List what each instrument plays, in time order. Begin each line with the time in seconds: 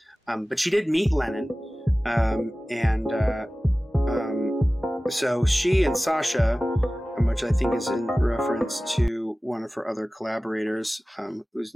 1.05 string section D#4, kick
1.15 string section A#4
1.28 tine electric piano C#4 F4 G#4, open hi-hat
1.50 cross-stick
1.72 open hi-hat
1.86 string section G#5, kick
2.12 string section C#5
2.17 kick, open hi-hat
2.31 tine electric piano C#4 F4 G#4
2.39 cross-stick
2.61 open hi-hat
2.83 kick
3.05 tine electric piano C#4 F4 G#4, open hi-hat
3.20 kick
3.28 cross-stick
3.50 open hi-hat
3.64 kick
3.94 tine electric piano C#4 F4 G#4, kick, open hi-hat
4.17 cross-stick
4.39 open hi-hat
4.61 string section F4, kick
4.83 tine electric piano C4 F4 A#4, open hi-hat
5.05 cross-stick
5.28 open hi-hat
5.42 kick
5.72 kick, open hi-hat
5.86 tine electric piano C4 F4 A#4
5.92 string section C5, cross-stick
6.17 open hi-hat
6.39 kick
6.61 tine electric piano C4 F4 A#4, open hi-hat
6.75 kick
6.83 cross-stick
7.05 open hi-hat
7.20 kick
7.50 kick, open hi-hat
7.64 tine electric piano C4 F4 A#4
7.72 cross-stick
7.86 tine electric piano C4 F4 A#4
7.94 open hi-hat
8.09 tine electric piano C4 F4 D#5
8.16 string section D#4, kick, closed hi-hat
8.39 tine electric piano C#4 F4 G#4, open hi-hat
8.53 closed hi-hat
8.61 cross-stick, snare
8.75 closed hi-hat
8.83 open hi-hat
8.98 kick